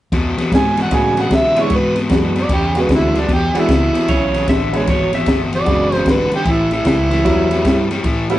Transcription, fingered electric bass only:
0, 0, Header, 1, 3, 480
1, 0, Start_track
1, 0, Tempo, 396040
1, 141, Time_signature, 4, 2, 24, 8
1, 10163, End_track
2, 0, Start_track
2, 0, Title_t, "Fingered electric bass"
2, 0, Program_c, 0, 33
2, 147, Note_on_c, 0, 40, 80
2, 433, Note_off_c, 0, 40, 0
2, 627, Note_on_c, 0, 44, 85
2, 1089, Note_off_c, 0, 44, 0
2, 1101, Note_on_c, 0, 45, 89
2, 1566, Note_off_c, 0, 45, 0
2, 1582, Note_on_c, 0, 47, 82
2, 2046, Note_off_c, 0, 47, 0
2, 2055, Note_on_c, 0, 44, 75
2, 2522, Note_off_c, 0, 44, 0
2, 2538, Note_on_c, 0, 42, 89
2, 3003, Note_off_c, 0, 42, 0
2, 3022, Note_on_c, 0, 40, 94
2, 3486, Note_off_c, 0, 40, 0
2, 3503, Note_on_c, 0, 38, 89
2, 3966, Note_off_c, 0, 38, 0
2, 3984, Note_on_c, 0, 40, 76
2, 4270, Note_off_c, 0, 40, 0
2, 4468, Note_on_c, 0, 37, 86
2, 4752, Note_off_c, 0, 37, 0
2, 4943, Note_on_c, 0, 35, 89
2, 5406, Note_off_c, 0, 35, 0
2, 5428, Note_on_c, 0, 33, 85
2, 5888, Note_off_c, 0, 33, 0
2, 5909, Note_on_c, 0, 32, 83
2, 6368, Note_off_c, 0, 32, 0
2, 6387, Note_on_c, 0, 31, 86
2, 6847, Note_off_c, 0, 31, 0
2, 6858, Note_on_c, 0, 30, 79
2, 7323, Note_off_c, 0, 30, 0
2, 7349, Note_on_c, 0, 32, 87
2, 7633, Note_off_c, 0, 32, 0
2, 7822, Note_on_c, 0, 33, 80
2, 8285, Note_off_c, 0, 33, 0
2, 8298, Note_on_c, 0, 37, 85
2, 8763, Note_off_c, 0, 37, 0
2, 8784, Note_on_c, 0, 40, 81
2, 9246, Note_off_c, 0, 40, 0
2, 9270, Note_on_c, 0, 43, 88
2, 9729, Note_off_c, 0, 43, 0
2, 9743, Note_on_c, 0, 45, 85
2, 10163, Note_off_c, 0, 45, 0
2, 10163, End_track
3, 0, Start_track
3, 0, Title_t, "Muted fingered electric bass strokes"
3, 454, Note_on_c, 9, 29, 38
3, 575, Note_off_c, 9, 29, 0
3, 4298, Note_on_c, 9, 29, 40
3, 4419, Note_off_c, 9, 29, 0
3, 10163, End_track
0, 0, End_of_file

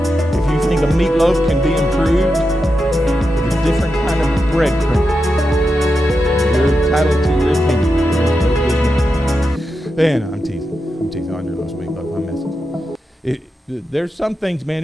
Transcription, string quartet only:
0, 0, Header, 1, 2, 480
1, 0, Start_track
1, 0, Key_signature, 3, "minor"
1, 0, Tempo, 576923
1, 279, Time_signature, 4, 2, 24, 8
1, 10778, End_track
2, 0, Start_track
2, 0, Title_t, "String quartet"
2, 0, Program_c, 0, 48
2, 0, Note_on_c, 0, 50, 70
2, 0, Note_on_c, 0, 56, 64
2, 0, Note_on_c, 0, 59, 65
2, 0, Note_on_c, 0, 64, 75
2, 248, Note_off_c, 0, 50, 0
2, 257, Note_off_c, 0, 64, 0
2, 258, Note_off_c, 0, 56, 0
2, 260, Note_off_c, 0, 59, 0
2, 269, Note_on_c, 0, 49, 74
2, 271, Note_on_c, 0, 54, 64
2, 273, Note_on_c, 0, 57, 64
2, 273, Note_on_c, 0, 64, 77
2, 2176, Note_off_c, 0, 54, 0
2, 2176, Note_off_c, 0, 64, 0
2, 2199, Note_on_c, 0, 56, 64
2, 2200, Note_on_c, 0, 64, 85
2, 4081, Note_off_c, 0, 49, 0
2, 4100, Note_off_c, 0, 56, 0
2, 4100, Note_off_c, 0, 64, 0
2, 4115, Note_on_c, 0, 73, 72
2, 4116, Note_on_c, 0, 66, 83
2, 4117, Note_on_c, 0, 50, 73
2, 6002, Note_off_c, 0, 57, 0
2, 6018, Note_off_c, 0, 50, 0
2, 6018, Note_off_c, 0, 66, 0
2, 6018, Note_off_c, 0, 73, 0
2, 6032, Note_on_c, 0, 64, 85
2, 6033, Note_on_c, 0, 59, 66
2, 6035, Note_on_c, 0, 56, 67
2, 6036, Note_on_c, 0, 50, 69
2, 6988, Note_off_c, 0, 50, 0
2, 6995, Note_on_c, 0, 49, 78
2, 7936, Note_off_c, 0, 64, 0
2, 7937, Note_off_c, 0, 56, 0
2, 7937, Note_off_c, 0, 59, 0
2, 7947, Note_off_c, 0, 49, 0
2, 7960, Note_on_c, 0, 61, 56
2, 7962, Note_on_c, 0, 52, 66
2, 7964, Note_on_c, 0, 57, 57
2, 7965, Note_on_c, 0, 66, 71
2, 9863, Note_off_c, 0, 66, 0
2, 9880, Note_on_c, 0, 68, 70
2, 10778, Note_off_c, 0, 52, 0
2, 10778, Note_off_c, 0, 57, 0
2, 10778, Note_off_c, 0, 61, 0
2, 10778, Note_off_c, 0, 68, 0
2, 10778, End_track
0, 0, End_of_file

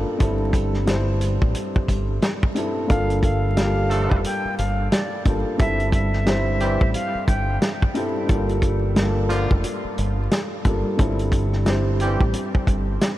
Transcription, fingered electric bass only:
0, 0, Header, 1, 3, 480
1, 0, Start_track
1, 0, Tempo, 674157
1, 143, Time_signature, 4, 2, 24, 8
1, 9381, End_track
2, 0, Start_track
2, 0, Title_t, "Fingered electric bass"
2, 0, Program_c, 0, 33
2, 148, Note_on_c, 0, 31, 109
2, 978, Note_off_c, 0, 31, 0
2, 1012, Note_on_c, 0, 33, 84
2, 1094, Note_off_c, 0, 33, 0
2, 1344, Note_on_c, 0, 31, 90
2, 1550, Note_off_c, 0, 31, 0
2, 2067, Note_on_c, 0, 31, 117
2, 2897, Note_off_c, 0, 31, 0
2, 2932, Note_on_c, 0, 29, 89
2, 3014, Note_off_c, 0, 29, 0
2, 3269, Note_on_c, 0, 31, 95
2, 3473, Note_off_c, 0, 31, 0
2, 3745, Note_on_c, 0, 31, 89
2, 3866, Note_off_c, 0, 31, 0
2, 3987, Note_on_c, 0, 31, 113
2, 4817, Note_off_c, 0, 31, 0
2, 4852, Note_on_c, 0, 33, 89
2, 4934, Note_off_c, 0, 33, 0
2, 5184, Note_on_c, 0, 31, 98
2, 5390, Note_off_c, 0, 31, 0
2, 5907, Note_on_c, 0, 31, 112
2, 6737, Note_off_c, 0, 31, 0
2, 6772, Note_on_c, 0, 29, 92
2, 6854, Note_off_c, 0, 29, 0
2, 7109, Note_on_c, 0, 31, 93
2, 7314, Note_off_c, 0, 31, 0
2, 7586, Note_on_c, 0, 31, 86
2, 7706, Note_off_c, 0, 31, 0
2, 7828, Note_on_c, 0, 31, 113
2, 8658, Note_off_c, 0, 31, 0
2, 8693, Note_on_c, 0, 33, 82
2, 8774, Note_off_c, 0, 33, 0
2, 9025, Note_on_c, 0, 31, 94
2, 9231, Note_off_c, 0, 31, 0
2, 9381, End_track
3, 0, Start_track
3, 0, Title_t, "Muted fingered electric bass strokes"
3, 1254, Note_on_c, 9, 29, 47
3, 1326, Note_off_c, 9, 29, 0
3, 3169, Note_on_c, 9, 29, 49
3, 3240, Note_off_c, 9, 29, 0
3, 5090, Note_on_c, 9, 29, 51
3, 5161, Note_off_c, 9, 29, 0
3, 7010, Note_on_c, 9, 29, 50
3, 7082, Note_off_c, 9, 29, 0
3, 8935, Note_on_c, 9, 29, 49
3, 9007, Note_off_c, 9, 29, 0
3, 9381, End_track
0, 0, End_of_file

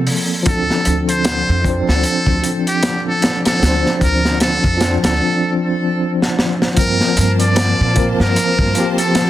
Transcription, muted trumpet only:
0, 0, Header, 1, 2, 480
1, 0, Start_track
1, 0, Key_signature, -1, "minor"
1, 0, Tempo, 789474
1, 280, Time_signature, 4, 2, 24, 8
1, 5649, End_track
2, 0, Start_track
2, 0, Title_t, "Muted trumpet"
2, 0, Program_c, 0, 59
2, 290, Note_on_c, 0, 69, 101
2, 623, Note_off_c, 0, 69, 0
2, 665, Note_on_c, 0, 72, 100
2, 1087, Note_off_c, 0, 72, 0
2, 1147, Note_on_c, 0, 69, 100
2, 1567, Note_off_c, 0, 69, 0
2, 1627, Note_on_c, 0, 67, 86
2, 1836, Note_off_c, 0, 67, 0
2, 1871, Note_on_c, 0, 69, 86
2, 2078, Note_off_c, 0, 69, 0
2, 2108, Note_on_c, 0, 69, 97
2, 2414, Note_off_c, 0, 69, 0
2, 2450, Note_on_c, 0, 70, 87
2, 2665, Note_off_c, 0, 70, 0
2, 2685, Note_on_c, 0, 69, 96
2, 3021, Note_off_c, 0, 69, 0
2, 3067, Note_on_c, 0, 69, 94
2, 3373, Note_off_c, 0, 69, 0
2, 4126, Note_on_c, 0, 70, 103
2, 4461, Note_off_c, 0, 70, 0
2, 4501, Note_on_c, 0, 74, 98
2, 4925, Note_off_c, 0, 74, 0
2, 4989, Note_on_c, 0, 70, 99
2, 5409, Note_off_c, 0, 70, 0
2, 5461, Note_on_c, 0, 69, 90
2, 5649, Note_off_c, 0, 69, 0
2, 5649, End_track
0, 0, End_of_file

